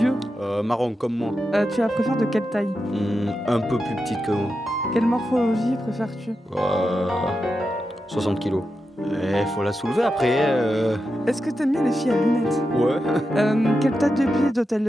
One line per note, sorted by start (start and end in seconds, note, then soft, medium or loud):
0.00 0.21 A#2 medium
0.00 0.22 G#3 medium
0.00 0.22 D4 medium
0.00 0.30 D5 loud
1.19 1.69 D#3 medium
1.19 1.69 G3 soft
1.19 1.69 D4 medium
1.37 1.54 D5 medium
1.55 1.72 C5 medium
1.72 1.89 B4 medium
1.89 2.71 C5 medium
2.05 2.29 D3 medium
2.05 2.29 F3 medium
2.05 2.29 C4 medium
2.75 3.41 G2 medium
2.75 3.41 F3 medium
2.75 3.42 B3 medium
3.27 3.44 F5 medium
3.45 3.62 D#5 medium
3.62 4.30 C3 medium
3.62 4.31 D#3 soft
3.62 4.31 A#3 medium
3.62 3.79 F5 medium
3.80 3.96 G#5 loud
3.98 4.14 F#5 loud
4.15 4.31 G5 medium
4.32 4.47 C3 soft
4.32 4.47 D#3 soft
4.32 4.48 A#3 medium
4.32 4.49 G#5 medium
4.50 4.66 A#5 medium
4.66 4.83 C6 loud
4.80 5.49 G#2 medium
4.80 4.82 A#5 medium
4.84 5.49 F#3 medium
4.84 5.50 B3 medium
4.84 5.01 B5 medium
5.01 5.17 A#5 medium
5.18 5.35 G#5 medium
5.36 6.18 F5 medium
5.53 6.18 C#3 soft
5.53 6.18 F3 soft
5.53 6.19 B3 medium
6.57 7.05 C5 medium
6.57 7.05 F#5 medium
6.57 7.05 G#5 medium
6.57 7.05 C6 medium
6.73 7.56 F#2 medium
6.73 7.56 F3 medium
6.73 7.57 A#3 medium
7.09 7.26 A#4 medium
7.09 7.25 F5 medium
7.09 7.25 F#5 medium
7.09 7.25 A#5 loud
7.27 7.43 G#4 medium
7.27 7.42 C#5 medium
7.27 7.43 F5 medium
7.27 7.43 G#5 medium
7.43 7.60 F#4 medium
7.43 7.60 C5 medium
7.43 7.60 C#5 medium
7.43 7.59 F#5 medium
7.60 7.77 A#4 medium
7.60 7.77 D5 medium
7.60 7.77 E5 medium
7.60 7.77 A#5 medium
8.11 8.61 E3 medium
8.11 8.61 G#3 medium
8.11 8.61 D4 medium
8.97 9.47 D#3 medium
8.97 9.47 G3 medium
8.97 9.48 D4 medium
9.33 9.82 A#4 medium
9.33 9.82 F5 medium
9.33 9.81 G5 medium
9.33 9.81 A#5 medium
9.85 10.02 G#4 medium
9.85 10.02 G#5 medium
10.03 10.19 G4 medium
10.03 10.18 D5 medium
10.03 10.19 D#5 medium
10.03 10.19 G5 medium
10.20 10.36 F4 medium
10.20 10.36 A#4 medium
10.20 10.36 D5 medium
10.20 10.36 F5 loud
10.36 11.02 F3 medium
10.36 11.03 G#3 medium
10.36 11.03 D#4 medium
10.36 10.48 G#4 medium
10.36 10.48 D#5 medium
10.36 10.48 F5 medium
10.36 10.47 G#5 loud
11.05 11.55 A#2 medium
11.05 11.55 G#3 medium
11.05 11.55 D4 medium
11.74 11.99 D#3 medium
11.74 11.99 A#3 medium
11.74 11.99 D4 medium
11.74 11.99 F4 medium
11.74 11.99 G4 medium
12.08 12.33 D#3 medium
12.08 12.34 A#3 medium
12.08 12.34 D4 medium
12.08 12.34 F4 medium
12.08 12.34 A#4 loud
12.44 12.62 D#3 medium
12.44 12.62 A#3 medium
12.44 12.62 D4 medium
12.44 12.63 F4 medium
12.44 12.63 G4 medium
12.69 12.94 D#3 medium
12.69 12.94 A#3 medium
12.69 12.95 D4 medium
12.69 12.95 F4 medium
12.69 12.95 G4 medium
13.04 13.13 D#3 medium
13.04 13.13 A#3 medium
13.04 13.14 D4 medium
13.04 13.14 F4 medium
13.04 13.14 G4 medium
13.30 13.55 D3 medium
13.30 13.55 C4 medium
13.30 13.55 F4 medium
13.30 13.55 G#4 medium
13.64 13.82 D3 medium
13.64 13.83 C4 medium
13.64 13.83 F4 medium
13.64 13.83 G#4 loud
13.91 14.16 G2 medium
13.91 14.16 B3 medium
13.91 14.16 D#4 medium
13.91 14.16 F4 medium
13.91 14.16 A#4 medium
14.26 14.44 G2 medium
14.26 14.44 B3 medium
14.26 14.45 D#4 medium
14.26 14.45 F4 medium
14.26 14.45 A#4 loud